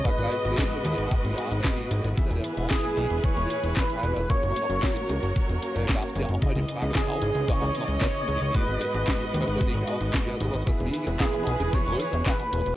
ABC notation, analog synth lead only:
X:1
M:4/4
L:1/8
Q:1/4=113
K:G#m
V:1 name="Analog synth lead"
B4 z4 | z2 G2 c2 B2 | c4 z4 | z2 G2 c2 c2 |
B4 z4 | z2 G2 c2 B2 |]